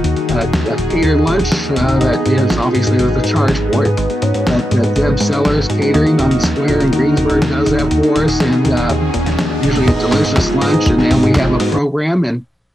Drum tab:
CC |----------------|----------------|----------------|----------------|
HH |xxxxxxxxx-xxxxxx|xxxxxxxxx-xxx-xx|xxxxxxxxx-xxx-xx|xxxxxxxxx-xxx-xx|
CP |----------------|----------------|----------------|----------------|
SD |----o-------o---|----o-------o---|----o-------o---|----o-------o---|
BD |----------------|----------------|----------------|----------------|

CC |----------------|x---------------|
HH |xxxxxxxxx-xxx-xx|xxoxxxoxx-oxx-ox|
CP |----------------|--x-x-------x---|
SD |----o------oo---|----o----o--o---|
BD |----------------|o---o---o-o-o---|